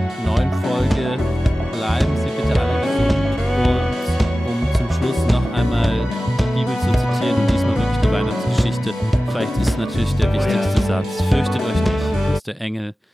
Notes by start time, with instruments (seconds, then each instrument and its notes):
Already playing: alto saxophone F#3, grand piano F#3 A3 C#4 E4 F#4 A4, french horn section A3 E4 F#4, string section F#4 F#5
0.10 open hi-hat
0.24 fingered electric bass E2, muted clean electric guitar stroke
0.37 fingered electric bass F#2, muted clean electric guitar stroke, kick, closed hi-hat, cowbell
0.52 clean electric guitar C#4 F#4 A4 E5
0.63 grand piano F#3 A3 C#4 E4 F#4, clean electric guitar C#4 F#4 A4 E5, string section A4 A5, open hi-hat, cowbell
0.79 fingered electric bass F#1, muted clean electric guitar stroke
0.90 muted clean electric guitar stroke, kick, snare, clap, closed hi-hat, cowbell
1.06 clean electric guitar C#4 F#4 A4 E5
1.18 fingered electric bass E1, french horn section D3 E3 G3 B3 F#4, grand piano E3 F#3 B3 D4 F#4, clean electric guitar D4 G4 B4 E5, string section C#5 C#6, open hi-hat
1.25 grand piano G3
1.33 muted clean electric guitar stroke
1.45 muted clean electric guitar stroke, kick, closed hi-hat, cowbell
1.60 clean electric guitar D4 G4 B4 E5
1.72 clean electric guitar D4 G4 B4 E5, open hi-hat, cowbell
1.88 fingered electric bass E2, muted clean electric guitar stroke
2.00 fingered electric bass E2, alto saxophone A3, muted clean electric guitar stroke, kick, snare, clap, closed hi-hat, cowbell
2.16 muted clean electric guitar stroke
2.28 open hi-hat
2.43 fingered electric bass D2, muted clean electric guitar stroke
2.55 fingered electric bass E2, alto saxophone B3, muted clean electric guitar stroke, kick, closed hi-hat, cowbell
2.70 clean electric guitar D4 G4 B4 E5
2.82 grand piano D3 E3 G3 B3 A4, alto saxophone C#4, clean electric guitar D4 G4 B4 E5, open hi-hat, cowbell
2.97 fingered electric bass A1, muted clean electric guitar stroke
3.09 fingered electric bass G1, muted clean electric guitar stroke, kick, snare, clap, closed hi-hat, cowbell
3.25 clean electric guitar D4 G4 B4 E5
3.37 fingered electric bass F#1, alto saxophone B3, clean electric guitar D4 G4 B4 E5, open hi-hat
3.53 muted clean electric guitar stroke
3.64 fingered electric bass E1, grand piano E3 G3 B3 D4 F#4, muted clean electric guitar stroke, kick, closed hi-hat, cowbell
3.80 clean electric guitar D4 G4 B4 E5
3.92 clean electric guitar D4 G4 B4 E5, open hi-hat, cowbell
4.08 fingered electric bass E2, muted clean electric guitar stroke
4.19 fingered electric bass E2, muted clean electric guitar stroke, kick, snare, clap, closed hi-hat, cowbell
4.35 muted clean electric guitar stroke
4.48 open hi-hat
4.62 fingered electric bass D2, muted clean electric guitar stroke
4.75 muted clean electric guitar stroke, kick, closed hi-hat, cowbell
4.90 fingered electric bass E2, clean electric guitar D4 G4 B4 E5
5.02 grand piano E3 G3 B3 D4 F#4, clean electric guitar D4 G4 B4 E5, open hi-hat, cowbell
5.17 fingered electric bass E2, muted clean electric guitar stroke
5.28 fingered electric bass B1, muted clean electric guitar stroke, kick, snare, clap, closed hi-hat, cowbell
5.45 clean electric guitar D4 G4 B4 E5
5.56 fingered electric bass B1, grand piano D3 A3 B3 C#4 F#4, french horn section D3 A3, clean electric guitar B3 F#4 A4 D5, string section B4 B5, open hi-hat
5.72 fingered electric bass A1, muted clean electric guitar stroke
5.83 fingered electric bass B1, muted clean electric guitar stroke, kick, closed hi-hat, cowbell, muted conga, low conga
5.99 clean electric guitar B3 F#4 A4 D5
6.10 clean electric guitar B3 F#4 A4 D5, open hi-hat, cowbell, high conga
6.27 fingered electric bass B2, muted clean electric guitar stroke
6.38 fingered electric bass B2, alto saxophone A3, muted clean electric guitar stroke, kick, snare, clap, closed hi-hat, cowbell, muted conga
6.54 muted clean electric guitar stroke
6.66 alto saxophone B3, open hi-hat, high conga
6.82 fingered electric bass F#2, muted clean electric guitar stroke
6.94 fingered electric bass B2, muted clean electric guitar stroke, kick, closed hi-hat, cowbell, muted conga
7.09 clean electric guitar B3 F#4 A4 D5, snare
7.20 grand piano D3 A3 B3 C#4 F#4, clean electric guitar B3 F#4 A4 D5, alto saxophone C#4, open hi-hat, cowbell, muted conga
7.37 fingered electric bass A2, high conga
7.48 fingered electric bass F#2, muted clean electric guitar stroke, kick, snare, clap, closed hi-hat, cowbell
7.64 clean electric guitar B3 F#4 A4 D5
7.76 fingered electric bass A1, clean electric guitar B3 F#4 A4 D5, alto saxophone B3, open hi-hat, muted conga, high conga, low conga
7.90 muted clean electric guitar stroke, low conga
8.02 fingered electric bass B1, grand piano D3 A3 B3 C#4 E4, alto saxophone A3, muted clean electric guitar stroke, kick, closed hi-hat, cowbell, muted conga, low conga
8.18 clean electric guitar B3 F#4 A4 D5
8.29 alto saxophone F#3, clean electric guitar B3 F#4 A4 D5, open hi-hat, cowbell, muted conga, high conga
8.45 fingered electric bass B2, muted clean electric guitar stroke
8.58 fingered electric bass B2, muted clean electric guitar stroke, kick, snare, clap, closed hi-hat, cowbell, muted conga
8.72 muted clean electric guitar stroke
8.85 open hi-hat, high conga
9.00 fingered electric bass A2, muted clean electric guitar stroke
9.13 fingered electric bass B2, muted clean electric guitar stroke, kick, closed hi-hat, cowbell, muted conga
9.28 clean electric guitar B3 F#4 A4 D5, snare
9.39 grand piano D3 A3 B3 C#4 F#4, clean electric guitar B3 F#4 A4 D5, open hi-hat, cowbell, muted conga
9.55 fingered electric bass B1, muted clean electric guitar stroke, high conga
9.67 muted clean electric guitar stroke, kick, snare, clap, closed hi-hat, cowbell
9.82 clean electric guitar B3 F#4 A4 D5
9.94 fingered electric bass F#1, clean electric guitar B3 F#4 A4 D5, open hi-hat, muted conga, high conga, low conga
10.09 muted clean electric guitar stroke, low conga
10.21 fingered electric bass G1, grand piano G3 A3 B3 D4 F#4, alto saxophone G3, french horn section G3 D4 A4 B4, string section A4 A5, muted clean electric guitar stroke, kick, closed hi-hat, cowbell, muted conga, low conga
10.37 clean electric guitar D4 F#4 B4 D5
10.48 clean electric guitar D4 F#4 B4 D5, open hi-hat, cowbell, muted conga, high conga
10.65 fingered electric bass G2, muted clean electric guitar stroke
10.76 fingered electric bass G2, muted clean electric guitar stroke, kick, snare, clap, closed hi-hat, cowbell
10.92 muted clean electric guitar stroke
11.03 open hi-hat, muted conga, high conga
11.19 fingered electric bass F#2, muted clean electric guitar stroke
11.31 fingered electric bass G2, alto saxophone B3, muted clean electric guitar stroke, kick, closed hi-hat, cowbell
11.46 clean electric guitar D4 F#4 B4 D5
11.58 grand piano G3 A3 B3 D4 F#4, alto saxophone A3, clean electric guitar D4 F#4 B4 D5, open hi-hat, cowbell
11.74 fingered electric bass E2, muted clean electric guitar stroke, high conga
11.85 fingered electric bass D2, alto saxophone A3, muted clean electric guitar stroke, kick, snare, clap, cowbell
12.01 clean electric guitar D4 F#4 B4 D5
12.12 fingered electric bass F#1, alto saxophone G3, clean electric guitar D4 F#4 B4 D5, open hi-hat, muted conga, high conga, low conga
12.28 muted clean electric guitar stroke, low conga